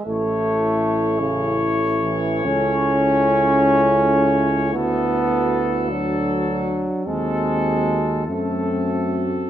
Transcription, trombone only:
X:1
M:6/8
L:1/8
Q:3/8=52
K:A
V:1 name="Trombone" clef=bass
A,3 C, z E, | C6 | B,3 F,3 | G,3 A,2 z |]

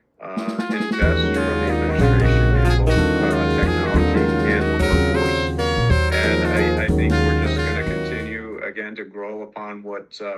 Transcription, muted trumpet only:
X:1
M:3/4
L:1/8
Q:"Swing" 1/4=184
K:Ebdor
V:1 name="Muted trumpet"
z3 F A G- | G2 F2 E G | F G2 F A G- | G2 F2 A G |
E F3 G B- | B c2 z d2 | c B2 F A z | z F2 E F G- |
G4 z2 |]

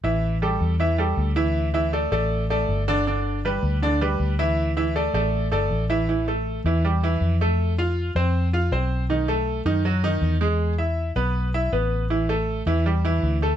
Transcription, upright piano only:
X:1
M:4/4
L:1/8
Q:1/4=159
K:Am
V:1 name="Upright piano"
[E,Ee]2 [G,GA]2 [E,Ee] [G,GA]2 [E,Ee]- | [E,Ee] [E,Ee] [A,Ad] [A,Ad]2 [A,Ad]2 [D,Dd] | [D,Dd]2 [G,GB]2 [D,Dd] [G,GB]2 [E,Ee]- | [E,Ee] [E,Ee] [A,Ad] [A,Ad]2 [A,Ad]2 [E,Ee] |
[E,E] [A,A]2 [E,E] [G,G] [E,E]2 [A,A]- | [A,A] [Ff]2 [Cc]2 [Ff] [Cc]2 | [^D,^D] [A,A]2 [D,D] [^F,^F] [D,D]2 [^G,^G]- | [^G,^G] [Ee]2 [B,B]2 [Ee] [B,B]2 |
[E,E] [A,A]2 [E,E] [G,G] [E,E]2 [A,A] |]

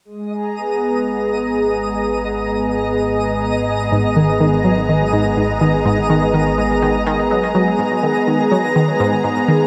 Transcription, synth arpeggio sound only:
X:1
M:4/4
L:1/8
Q:1/4=124
K:G#m
V:1 name="Synth arpeggio sound" clef=bass
z8 | z8 | G,, D, D, F, D, G,, G,, D, | G,, D, D, G,, D, D, F, F, |
G,, D, D, F, D, G,, G,, D, |]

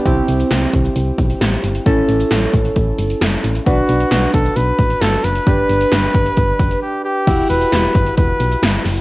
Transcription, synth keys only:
X:1
M:4/4
L:1/8
Q:1/4=133
K:Em
V:1 name="Synth keys"
[CEG]8 | [^CEA]8 | [DFB]8 | [DGB]8 |
[EFG]8 |]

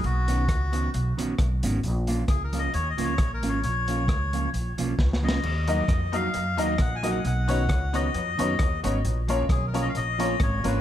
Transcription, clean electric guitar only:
X:1
M:4/4
L:1/8
Q:"Swing" 1/4=133
K:Bbphr
V:1 name="Clean electric guitar"
z [^D,=B,^C^F] z [D,B,CF] z [D,B,CF] z [D,B,CF] | z [F,B,DF] z [F,B,DF] z [F,B,DF] z [F,B,DF] | z [F,B,DF] z [F,B,DF] z [F,B,DF] z [F,B,DF] | z [G,B,EG] z [G,B,EG] z [G,B,EG] z [G,B,EG] |
z [^D,=B,^C^F] z [D,B,CF] z [D,B,CF] z [D,B,CF] | z [F,B,DF] z [F,B,DF] z [F,B,DF] z [F,B,DF] |]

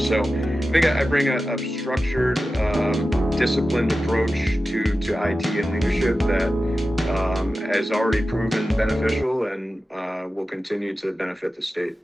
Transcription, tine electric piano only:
X:1
M:4/4
L:1/16
Q:1/4=78
K:A
V:1 name="Tine electric piano"
[A,B,CEG]4 z8 z2 [A,B,CEG]2 | [F,A,CEFG]6 z8 [F,A,CEG]2 | [A,B,CEG]6 z6 z c A G |]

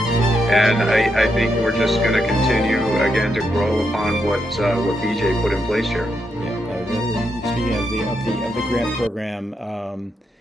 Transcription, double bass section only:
X:1
M:4/4
L:1/8
Q:1/4=107
K:Bb
V:1 name="Double bass section" clef=bass
B,,,2 B,,,2 B,,,2 B,,,2 | C,,2 C,,2 F,,,2 F,,,2 | B,,,2 B,,,2 B,,,2 B,,,2 | B,,,2 B,,,2 C,,2 C,,2 |]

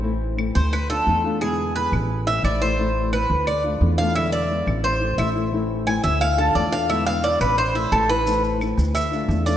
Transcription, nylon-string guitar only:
X:1
M:4/4
L:1/8
Q:1/4=175
K:Am
V:1 name="Nylon-string guitar"
[E,A,CE]2 [E,A,CE]2 z [A,DF] [D,A,DF] [A,DF] | [B,,D,^G,B,E]2 [D,G,B,E]2 z [A,CE] [E,A,CE] [A,CE] | [E,A,CE]2 [E,A,CE]2 z [A,DF] [D,A,DF] [A,DF] | [B,,D,^G,B,E]2 [D,G,B,E]2 z [A,CE] [E,A,CE] [A,CE] |
[E,A,CE]2 [E,A,CE]2 z [A,DF] [D,A,DF] [A,DF] | [B,,D,^G,B,E]2 [D,G,B,E]2 z [A,CE] [E,A,CE] [A,CE] | [E,A,CE]2 [E,A,CE]2 z [A,DF] [D,A,DF] [A,DF] |]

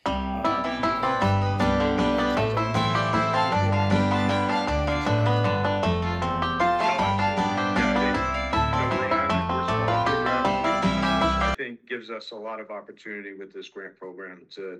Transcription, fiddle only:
X:1
M:3/4
L:1/8
Q:1/4=156
K:C
V:1 name="Fiddle"
z2 G G G B | B B B A G B | A c e d c f | d f g a g f |
d d B B B G | A F z2 a f | g f d c d B | c d e d c z |
z2 A G A B | c d e e e d |]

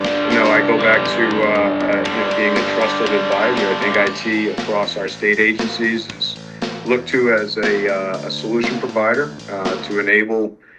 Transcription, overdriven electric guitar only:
X:1
M:4/4
L:1/8
Q:1/4=118
K:G
V:1 name="Overdriven electric guitar" clef=bass
[G,,D,G,]3 [G,,D,G,]4- [G,,D,G,] | [G,,D,G,] [G,,D,G,] [G,,D,G,] [G,,D,G,] [G,,D,G,] [G,,D,G,] [G,,D,G,] [G,,D,G,] | [K:Am] z8 | z8 |
z8 |]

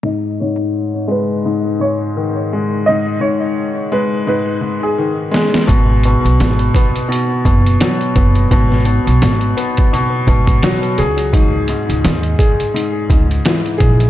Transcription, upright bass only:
X:1
M:4/4
L:1/16
Q:"Swing 16ths" 1/4=85
K:G#m
V:1 name="Upright bass" clef=bass
z16 | z16 | G,,,3 B,,, G,,,2 z4 F,,,2 z2 F,,,2 | G,,,3 B,,, G,,,2 z4 G,,,2 z2 C,,2- |
C,,3 C,, D,,2 z4 C,,2 z2 A,,,2 |]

